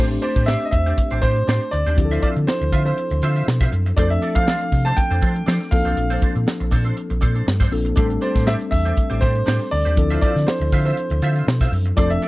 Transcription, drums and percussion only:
0.11 closed hi-hat
0.22 closed hi-hat
0.36 kick, closed hi-hat
0.48 snare
0.62 closed hi-hat
0.72 kick, closed hi-hat
0.86 closed hi-hat
0.98 kick, closed hi-hat
1.11 closed hi-hat
1.22 kick, closed hi-hat
1.36 closed hi-hat
1.49 snare
1.61 closed hi-hat
1.73 closed hi-hat
1.87 closed hi-hat
1.98 kick, closed hi-hat
2.11 closed hi-hat
2.23 kick, closed hi-hat
2.36 closed hi-hat
2.48 snare
2.61 closed hi-hat
2.72 kick, closed hi-hat
2.86 closed hi-hat
2.98 closed hi-hat
3.11 closed hi-hat
3.22 closed hi-hat
3.36 closed hi-hat
3.48 snare
3.61 kick, snare, closed hi-hat
3.72 closed hi-hat
3.86 closed hi-hat
3.97 kick, closed hi-hat
4.11 closed hi-hat
4.22 closed hi-hat
4.36 kick, closed hi-hat
4.48 snare
4.61 closed hi-hat
4.72 kick, open hi-hat
4.86 closed hi-hat
4.97 kick, closed hi-hat
5.10 closed hi-hat
5.22 kick, closed hi-hat
5.36 closed hi-hat
5.48 snare
5.60 snare, closed hi-hat
5.72 kick, open hi-hat
5.86 closed hi-hat
5.97 closed hi-hat
6.10 closed hi-hat
6.22 kick, closed hi-hat
6.36 closed hi-hat
6.48 snare
6.61 closed hi-hat
6.72 kick, open hi-hat
6.86 closed hi-hat
6.97 closed hi-hat
7.10 closed hi-hat
7.22 kick, closed hi-hat
7.36 closed hi-hat
7.48 snare
7.60 kick, snare, closed hi-hat
7.72 open hi-hat
7.86 closed hi-hat
7.97 kick, closed hi-hat
8.10 closed hi-hat
8.22 closed hi-hat
8.35 kick, snare, closed hi-hat
8.47 snare
8.60 closed hi-hat
8.72 kick, open hi-hat
8.86 closed hi-hat
8.97 kick, closed hi-hat
9.10 closed hi-hat
9.22 kick, closed hi-hat
9.35 closed hi-hat
9.48 snare
9.61 snare, closed hi-hat
9.72 open hi-hat
9.86 closed hi-hat
9.97 kick, closed hi-hat
10.11 closed hi-hat
10.22 kick, closed hi-hat
10.36 snare, closed hi-hat
10.48 snare
10.61 closed hi-hat
10.72 kick, open hi-hat
10.86 closed hi-hat
10.97 closed hi-hat
11.10 closed hi-hat
11.22 closed hi-hat
11.36 closed hi-hat
11.48 snare
11.61 kick, snare, closed hi-hat
11.73 open hi-hat
11.86 closed hi-hat
11.97 kick, closed hi-hat
12.11 closed hi-hat
12.22 closed hi-hat

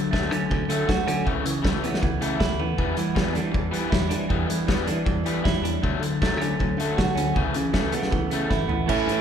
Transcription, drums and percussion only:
0.13 kick, snare
0.32 closed hi-hat
0.51 kick
0.70 closed hi-hat
0.89 kick, snare
1.08 closed hi-hat
1.27 kick
1.46 closed hi-hat
1.65 kick, snare
1.84 closed hi-hat
1.94 snare
2.03 kick
2.22 closed hi-hat
2.40 kick, snare
2.60 high tom
2.78 kick
2.97 closed hi-hat
3.16 kick, snare
3.35 closed hi-hat
3.54 kick
3.74 closed hi-hat
3.92 kick, snare
4.11 closed hi-hat
4.30 kick
4.50 closed hi-hat
4.68 kick, snare
4.87 closed hi-hat
5.06 kick
5.26 closed hi-hat
5.45 kick, snare
5.65 closed hi-hat
5.84 kick
6.03 closed hi-hat
6.22 kick, snare
6.41 closed hi-hat
6.60 kick
6.80 closed hi-hat
6.98 kick, snare
7.17 snare, closed hi-hat
7.36 kick
7.54 closed hi-hat
7.74 kick, snare
7.92 closed hi-hat
8.03 snare
8.12 kick
8.31 closed hi-hat
8.51 kick, snare
8.69 floor tom
8.89 kick, crash
9.09 closed hi-hat

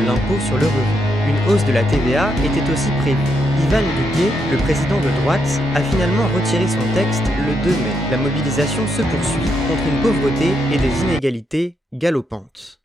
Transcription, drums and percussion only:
0.16 kick
0.60 snare, crash
1.49 crash
1.93 kick
2.37 kick, crash
3.26 crash
3.70 kick
4.14 snare, crash
4.38 snare
4.59 kick
5.03 crash
5.92 kick, crash
6.80 crash
7.25 kick
7.69 snare, crash
7.93 snare
8.59 snare
9.02 mid tom
9.24 floor tom
9.47 kick, splash, crash
10.36 crash
10.79 kick

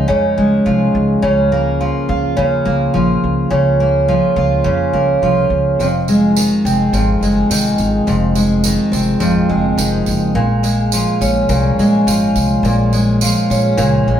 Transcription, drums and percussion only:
5.80 tambourine
6.08 tambourine
6.36 tambourine
6.66 tambourine
6.94 tambourine
7.23 tambourine
7.51 tambourine
7.78 tambourine
8.07 tambourine
8.35 tambourine
8.64 tambourine
8.93 tambourine
9.20 tambourine
9.78 tambourine
10.06 tambourine
10.64 tambourine
10.92 tambourine
11.22 tambourine
11.49 tambourine
11.79 tambourine
12.08 tambourine
12.36 tambourine
12.65 tambourine
12.93 tambourine
13.21 tambourine
13.51 tambourine
13.78 tambourine

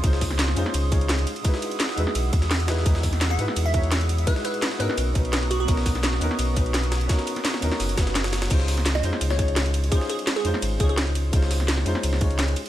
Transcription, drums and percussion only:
0.04 kick, closed hi-hat, ride
0.13 snare
0.21 kick, snare, closed hi-hat, open hi-hat
0.31 snare, ride
0.39 snare, closed hi-hat, ride
0.48 snare
0.56 closed hi-hat, ride
0.66 snare
0.74 closed hi-hat, ride
0.92 kick, closed hi-hat, ride
1.01 closed hi-hat
1.09 snare, closed hi-hat, ride
1.18 closed hi-hat, ride
1.27 closed hi-hat, ride
1.36 ride
1.45 kick, closed hi-hat, ride
1.54 snare
1.62 closed hi-hat, ride
1.71 ride
1.80 snare, closed hi-hat, ride
1.89 snare
1.98 closed hi-hat, ride
2.07 snare
2.15 closed hi-hat, ride
2.33 kick, closed hi-hat, ride
2.42 snare, closed hi-hat
2.51 snare, closed hi-hat, open hi-hat
2.60 closed hi-hat, ride
2.68 snare, closed hi-hat, ride
2.77 snare
2.86 kick, closed hi-hat, ride
2.95 snare
3.03 kick, snare, closed hi-hat, open hi-hat
3.13 snare, ride
3.21 snare, closed hi-hat, ride
3.30 snare
3.39 closed hi-hat, ride
3.48 snare
3.56 closed hi-hat, ride
3.74 kick, closed hi-hat, ride
3.83 closed hi-hat
3.91 snare, closed hi-hat, ride
4.01 closed hi-hat, ride
4.09 closed hi-hat, ride
4.18 ride
4.27 kick, closed hi-hat, ride
4.36 snare
4.45 closed hi-hat, ride
4.54 ride
4.62 snare, closed hi-hat, ride
4.71 snare
4.80 closed hi-hat, ride
4.89 snare
4.98 closed hi-hat, ride
5.15 kick, closed hi-hat, ride
5.25 closed hi-hat
5.33 snare, closed hi-hat, ride
5.43 closed hi-hat
5.51 closed hi-hat, ride
5.68 kick, closed hi-hat, ride
5.77 snare
5.86 kick, snare, closed hi-hat, open hi-hat
5.95 snare, ride
6.03 snare, closed hi-hat, ride
6.13 snare
6.21 closed hi-hat, ride
6.31 snare
6.39 closed hi-hat, ride
6.56 kick, closed hi-hat, ride
6.66 closed hi-hat
6.74 snare, closed hi-hat, ride
6.83 closed hi-hat, ride
6.92 snare, closed hi-hat, ride
7.01 ride
7.09 kick, snare, closed hi-hat, ride
7.19 snare, closed hi-hat
7.27 closed hi-hat, ride
7.36 snare, ride
7.45 snare, closed hi-hat, ride
7.54 snare
7.62 closed hi-hat, ride
7.72 snare
7.80 snare, closed hi-hat, open hi-hat
7.89 closed hi-hat, ride
7.98 kick, snare, closed hi-hat, ride
8.07 snare, closed hi-hat
8.15 snare, closed hi-hat, ride
8.24 snare, closed hi-hat, ride
8.33 snare, closed hi-hat, ride
8.42 snare, ride
8.50 kick, closed hi-hat, crash, ride
8.60 snare
8.68 snare, closed hi-hat, open hi-hat
8.77 snare, ride
8.86 snare, closed hi-hat, ride
8.95 snare
9.03 closed hi-hat, ride
9.13 snare
9.21 closed hi-hat, ride
9.30 snare
9.39 kick, closed hi-hat, ride
9.48 closed hi-hat
9.56 snare, closed hi-hat, ride
9.66 closed hi-hat, ride
9.74 closed hi-hat, ride
9.84 ride
9.92 kick, closed hi-hat, ride
10.01 snare
10.09 closed hi-hat, ride
10.19 ride
10.27 snare, closed hi-hat, ride
10.36 snare
10.45 closed hi-hat, ride
10.54 snare
10.62 closed hi-hat, ride
10.80 kick, closed hi-hat, ride
10.89 closed hi-hat
10.98 snare, closed hi-hat, ride
11.07 closed hi-hat
11.15 closed hi-hat, ride
11.33 kick, closed hi-hat, ride
11.43 snare
11.51 snare, closed hi-hat, open hi-hat
11.60 snare, ride
11.68 snare, closed hi-hat, ride
11.78 snare
11.86 closed hi-hat, ride
11.95 snare
12.03 closed hi-hat, ride
12.13 snare
12.21 kick, closed hi-hat, ride
12.31 closed hi-hat
12.39 snare, closed hi-hat, ride
12.48 closed hi-hat, ride
12.56 closed hi-hat, ride

